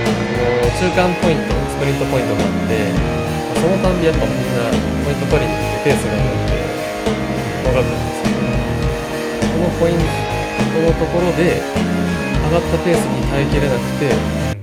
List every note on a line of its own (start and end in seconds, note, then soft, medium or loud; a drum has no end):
0.00 0.21 A#1 medium
0.00 0.60 A#2 medium
0.00 0.41 D4 medium
0.00 0.47 F4 medium
0.00 0.62 A#4 medium
0.05 0.31 F3 loud
0.05 0.32 A#3 medium
0.05 0.33 D4 loud
0.05 0.34 F4 loud
0.05 snare loud
0.05 clap medium
0.05 crash medium
0.32 0.46 G1 medium
0.32 0.61 F3 medium
0.32 0.56 A3 medium
0.32 0.48 A#3 medium
0.32 0.47 D4 medium
0.32 0.46 F4 medium
0.32 crash medium
0.36 0.57 B3 medium
0.36 0.59 C4 medium
0.42 0.60 D4 medium
0.42 0.61 E4 medium
0.47 0.62 A#3 medium
0.47 0.62 D4 medium
0.47 0.61 F4 medium
0.47 0.63 F4 medium
0.47 0.64 G4 medium
0.53 0.66 A4 medium
0.53 0.67 B4 medium
0.59 0.90 G#2 medium
0.59 0.91 D#3 loud
0.59 0.92 G#3 loud
0.59 0.63 C5 medium
0.59 0.69 D5 medium
0.63 0.86 G#1 loud
0.63 1.51 D#4 medium
0.63 1.50 G#4 medium
0.63 1.51 C5 medium
0.63 1.49 G#5 loud
0.63 kick loud
0.63 crash loud
0.92 1.04 G#1 medium
0.92 1.19 G#2 medium
0.92 1.19 D#3 medium
0.92 1.20 G#3 medium
0.92 open hi-hat medium
1.20 1.33 G#1 medium
1.20 1.48 G#2 medium
1.20 1.49 D#3 medium
1.20 1.49 G#3 medium
1.20 snare loud
1.20 open hi-hat medium
1.49 2.17 C#2 loud
1.49 1.77 C#3 medium
1.49 1.78 G#3 loud
1.49 1.78 C#4 loud
1.49 2.95 F4 medium
1.49 2.95 G#4 medium
1.49 2.96 C#5 medium
1.49 1.80 G5 medium
1.49 kick loud
1.49 open hi-hat medium
1.78 2.07 C#3 medium
1.78 2.08 G#3 medium
1.78 2.08 C#4 medium
1.78 2.36 F5 medium
1.78 open hi-hat medium
2.08 2.34 C#3 medium
2.08 2.36 G#3 medium
2.08 2.36 C#4 medium
2.08 open hi-hat medium
2.36 2.82 F2 loud
2.36 2.65 C#3 medium
2.36 2.66 G#3 medium
2.36 2.66 C#4 loud
2.36 2.94 F5 medium
2.36 snare loud
2.36 open hi-hat medium
2.66 2.95 C#3 medium
2.66 2.95 G#3 medium
2.66 2.95 C#4 medium
2.66 open hi-hat medium
2.82 2.94 A#1 medium
2.94 3.19 D#2 loud
2.94 3.25 D#2 medium
2.94 3.25 A#2 medium
2.94 3.26 D#3 loud
2.94 4.12 D#4 medium
2.94 4.12 G4 medium
2.94 4.12 A#4 medium
2.94 3.23 D#5 medium
2.94 kick loud
2.94 open hi-hat medium
3.25 3.37 D#2 medium
3.25 3.54 D#2 medium
3.25 3.55 A#2 medium
3.25 3.55 D#3 medium
3.25 3.53 G5 medium
3.25 open hi-hat medium
3.53 3.77 C2 medium
3.53 3.83 D#2 medium
3.53 3.84 A#2 medium
3.53 3.84 D#3 medium
3.53 4.67 D#5 medium
3.53 snare loud
3.53 open hi-hat medium
3.84 4.12 D#2 medium
3.84 4.12 A#2 loud
3.84 4.13 D#3 loud
3.84 kick medium
3.84 open hi-hat medium
3.99 4.10 C#2 medium
4.13 4.58 C2 loud
4.13 4.41 C3 medium
4.13 4.41 G3 loud
4.13 4.42 C4 loud
4.13 5.29 D#4 medium
4.13 5.29 G4 medium
4.13 5.28 C5 medium
4.13 kick loud
4.13 open hi-hat medium
4.42 4.70 C3 medium
4.42 4.71 G3 medium
4.42 4.72 C4 medium
4.42 open hi-hat medium
4.71 5.16 D#2 loud
4.71 5.00 C3 medium
4.71 5.00 G3 medium
4.71 5.01 C4 loud
4.71 snare loud
4.71 open hi-hat medium
5.01 5.29 C3 medium
5.01 5.29 G3 medium
5.01 5.30 C4 medium
5.01 open hi-hat medium
5.16 5.27 A#1 medium
5.30 5.53 G#1 loud
5.30 5.58 G#2 medium
5.30 5.59 D#3 loud
5.30 5.60 G#3 loud
5.30 7.62 D#4 medium
5.30 7.62 G#4 medium
5.30 7.62 C5 medium
5.30 6.19 G#5 loud
5.30 kick loud
5.30 open hi-hat medium
5.60 5.71 G#1 medium
5.60 5.88 G#2 medium
5.60 5.89 D#3 medium
5.60 5.90 G#3 medium
5.60 open hi-hat medium
5.89 6.11 F1 medium
5.89 6.18 G#2 medium
5.89 6.18 D#3 medium
5.89 6.19 G#3 medium
5.89 snare loud
5.89 open hi-hat medium
6.19 6.46 G#2 loud
6.19 6.47 D#3 loud
6.19 6.47 G#3 loud
6.19 6.49 G5 medium
6.19 kick medium
6.19 open hi-hat medium
6.34 6.56 G#1 medium
6.47 6.76 G#2 medium
6.47 6.77 D#3 medium
6.47 6.78 G#3 medium
6.47 7.05 F5 loud
6.47 kick loud
6.47 open hi-hat medium
6.76 7.05 G#2 medium
6.76 7.06 D#3 medium
6.76 7.06 G#3 medium
6.76 open hi-hat medium
7.06 7.50 C2 loud
7.06 7.36 G#2 medium
7.06 7.36 D#3 loud
7.06 7.37 G#3 loud
7.06 7.61 F5 medium
7.06 snare loud
7.06 open hi-hat medium
7.36 7.64 G#2 medium
7.36 7.64 D#3 medium
7.36 7.64 G#3 medium
7.36 snare soft
7.36 open hi-hat medium
7.50 7.62 F1 medium
7.63 7.87 D#1 loud
7.63 7.93 D#2 loud
7.63 7.94 A#2 medium
7.63 7.94 D#3 loud
7.63 9.97 D#4 medium
7.63 9.97 G4 medium
7.63 9.97 A#4 medium
7.63 7.91 D#5 medium
7.63 kick loud
7.63 open hi-hat medium
7.92 8.05 D#1 medium
7.92 8.21 D#2 medium
7.92 8.23 A#2 medium
7.92 8.24 D#3 loud
7.92 8.23 G5 medium
7.92 open hi-hat medium
8.22 8.46 C2 medium
8.22 8.52 D#2 medium
8.22 8.52 A#2 medium
8.22 8.53 D#3 medium
8.22 9.36 D#5 medium
8.22 snare loud
8.22 open hi-hat medium
8.53 8.81 D#2 loud
8.53 8.82 A#2 loud
8.53 8.83 D#3 loud
8.53 kick medium
8.53 open hi-hat medium
8.67 8.90 D#1 medium
8.82 9.10 D#2 medium
8.82 9.10 A#2 medium
8.82 9.11 D#3 medium
8.82 kick loud
8.82 open hi-hat medium
9.11 9.38 D#2 medium
9.11 9.39 A#2 medium
9.11 9.39 D#3 medium
9.11 open hi-hat medium
9.39 9.87 G1 loud
9.39 9.67 D#2 medium
9.39 9.68 A#2 loud
9.39 9.69 D#3 loud
9.39 snare loud
9.39 open hi-hat medium
9.69 9.97 D#2 medium
9.69 9.97 A#2 medium
9.69 9.98 D#3 medium
9.69 open hi-hat medium
9.86 9.97 D#2 medium
9.98 10.22 G#1 loud
9.98 10.26 G#2 medium
9.98 10.26 D#3 medium
9.98 10.28 G#3 loud
9.98 10.87 D#4 medium
9.98 10.85 G#4 medium
9.98 10.87 C5 medium
9.98 10.87 G#5 medium
9.98 kick loud
9.98 crash medium
10.27 10.41 G#1 medium
10.27 10.56 G#2 medium
10.27 10.57 D#3 medium
10.27 10.58 G#3 medium
10.27 open hi-hat medium
10.57 10.69 C2 medium
10.57 10.85 G#2 medium
10.57 10.86 D#3 medium
10.57 10.86 G#3 medium
10.57 snare loud
10.57 clap medium
10.57 open hi-hat medium
10.86 11.54 C#2 loud
10.86 11.16 C#3 loud
10.86 11.17 G#3 loud
10.86 11.17 C#4 loud
10.86 12.32 F4 medium
10.86 12.32 G#4 medium
10.86 12.32 C#5 medium
10.86 11.17 G5 medium
10.86 kick loud
10.86 open hi-hat medium
11.17 11.45 C#3 medium
11.17 11.45 G#3 medium
11.17 11.46 C#4 loud
11.17 11.62 F5 medium
11.17 open hi-hat medium
11.46 11.74 C#3 medium
11.46 11.75 G#3 medium
11.46 11.75 C#4 medium
11.46 open hi-hat medium
11.62 11.77 G5 medium
11.75 12.20 F2 loud
11.75 12.03 C#3 medium
11.75 12.03 G#3 loud
11.75 12.04 C#4 loud
11.75 11.91 F5 medium
11.75 snare loud
11.75 clap medium
11.75 open hi-hat medium
11.92 12.07 F5 medium
12.04 12.32 C#3 medium
12.04 12.32 G#3 medium
12.04 12.33 C#4 loud
12.04 12.36 G#5 medium
12.04 snare soft
12.04 open hi-hat medium
12.20 12.31 C2 medium
12.33 12.57 D#2 loud
12.33 12.62 D#2 medium
12.33 12.63 A#2 medium
12.33 12.64 D#3 loud
12.33 13.50 D#4 medium
12.33 13.50 G4 medium
12.33 13.51 A#4 medium
12.33 12.79 A#5 loud
12.33 kick loud
12.33 open hi-hat medium
12.64 12.93 D#2 medium
12.64 12.76 D#2 medium
12.64 12.94 A#2 medium
12.64 12.94 D#3 medium
12.64 open hi-hat medium
12.79 12.94 G5 medium
12.93 13.16 C2 medium
12.93 13.21 D#2 medium
12.93 13.22 A#2 medium
12.93 13.22 D#3 medium
12.93 13.81 A#5 medium
12.93 snare loud
12.93 clap medium
12.93 open hi-hat medium
13.22 13.50 D#2 medium
13.22 13.50 A#2 loud
13.22 13.50 D#3 loud
13.22 kick medium
13.22 open hi-hat medium
13.38 13.49 D2 medium
13.51 13.96 C2 loud
13.51 13.80 C3 medium
13.51 13.81 G3 loud
13.51 13.81 C4 loud
13.51 14.53 D#4 medium
13.51 14.53 G4 medium
13.51 14.53 C5 medium
13.51 kick loud
13.51 open hi-hat medium
13.81 14.09 C3 medium
13.81 14.10 G3 medium
13.81 14.11 C4 medium
13.81 open hi-hat medium
14.10 14.53 D#2 loud
14.10 14.39 C3 loud
14.10 14.39 G3 loud
14.10 14.40 C4 loud
14.10 snare loud
14.10 clap loud
14.10 open hi-hat medium
14.39 14.53 C3 medium
14.39 14.53 G3 medium
14.39 14.53 C4 medium
14.39 open hi-hat medium